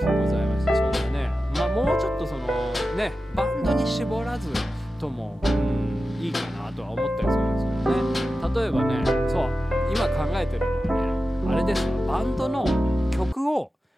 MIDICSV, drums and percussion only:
0, 0, Header, 1, 2, 480
1, 0, Start_track
1, 0, Key_signature, 0, "major"
1, 0, Tempo, 902256
1, 18, Time_signature, 4, 2, 24, 8
1, 7089, End_track
2, 0, Start_track
2, 0, Title_t, "Drums"
2, 18, Note_on_c, 9, 25, 24
2, 494, Note_on_c, 9, 38, 30
2, 494, Note_on_c, 9, 44, 38
2, 547, Note_off_c, 9, 38, 0
2, 547, Note_off_c, 9, 44, 0
2, 820, Note_on_c, 9, 38, 17
2, 873, Note_off_c, 9, 38, 0
2, 974, Note_off_c, 9, 25, 0
2, 974, Note_on_c, 9, 25, 23
2, 1459, Note_on_c, 9, 38, 32
2, 1459, Note_on_c, 9, 44, 39
2, 1512, Note_off_c, 9, 38, 0
2, 1512, Note_off_c, 9, 44, 0
2, 1937, Note_off_c, 9, 25, 0
2, 1937, Note_on_c, 9, 25, 27
2, 2417, Note_on_c, 9, 38, 32
2, 2417, Note_on_c, 9, 44, 36
2, 2470, Note_off_c, 9, 38, 0
2, 2470, Note_off_c, 9, 44, 0
2, 2894, Note_off_c, 9, 25, 0
2, 2894, Note_on_c, 9, 25, 31
2, 2894, Note_on_c, 9, 38, 20
2, 2947, Note_off_c, 9, 38, 0
2, 3371, Note_on_c, 9, 38, 33
2, 3371, Note_on_c, 9, 44, 36
2, 3425, Note_off_c, 9, 38, 0
2, 3425, Note_off_c, 9, 44, 0
2, 3853, Note_off_c, 9, 25, 0
2, 3853, Note_on_c, 9, 25, 29
2, 4332, Note_on_c, 9, 38, 30
2, 4332, Note_on_c, 9, 44, 38
2, 4385, Note_off_c, 9, 38, 0
2, 4385, Note_off_c, 9, 44, 0
2, 4812, Note_off_c, 9, 25, 0
2, 4812, Note_on_c, 9, 25, 24
2, 4812, Note_on_c, 9, 38, 21
2, 4865, Note_off_c, 9, 38, 0
2, 5291, Note_on_c, 9, 38, 30
2, 5291, Note_on_c, 9, 44, 36
2, 5344, Note_off_c, 9, 38, 0
2, 5344, Note_off_c, 9, 44, 0
2, 5772, Note_off_c, 9, 25, 0
2, 5772, Note_on_c, 9, 25, 27
2, 6249, Note_on_c, 9, 38, 28
2, 6249, Note_on_c, 9, 44, 35
2, 6302, Note_off_c, 9, 38, 0
2, 6302, Note_off_c, 9, 44, 0
2, 6732, Note_off_c, 9, 25, 0
2, 6732, Note_on_c, 9, 25, 30
2, 6732, Note_on_c, 9, 38, 19
2, 6786, Note_off_c, 9, 38, 0
2, 7089, Note_off_c, 9, 25, 0
2, 7089, End_track
0, 0, End_of_file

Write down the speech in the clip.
ございまして、そんなね、まあもうちょっとその、ね、バンドに絞らずとも、うん、いいかなとは思ったりするんですけどね。例えばね、そう、今考えてるのはね、あれですわ、バンドの曲を、